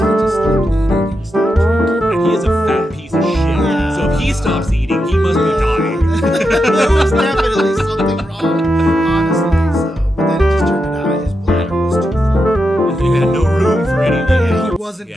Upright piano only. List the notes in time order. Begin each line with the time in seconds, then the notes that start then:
0.01 G3 A#3 D4
0.45 G3 A#3 D4
0.90 G3 A#3 D4
1.35 A3 C#4 E4
1.79 A3 C#4 E4
2.24 A3 C#4 E4
2.68 A3 C#4 G4
3.13 G3 A#3 D4
3.57 G3 A#3 D4
4.01 F3 A3 D4
4.46 F3 A3 C#4
4.90 E3 A3 C#4
5.34 E3 A3 C#4
5.78 E3 A3 C#4
6.22 E3 A3 C#4
6.67 G3 A#3 D4
7.11 G3 A#3 D4
7.55 G3 A#3 D4
7.99 G3 A#3 D4
8.43 E3 A3 C#4
8.86 E3 A3 C#4
9.30 E3 A3 C#4
9.74 E3 A3 C#4
10.18 G3 A#3 D4
10.61 G3 A#3 F4
11.04 F3 A3 D4
11.48 F3 A3 D4
11.92 F3 A3 C4
12.34 F3 A3 C4
12.78 F3 A3 C4
13.21 F3 A3 C4
13.64 F3 A3 D4
14.06 F3 A3 D4
14.50 F3 A3 C4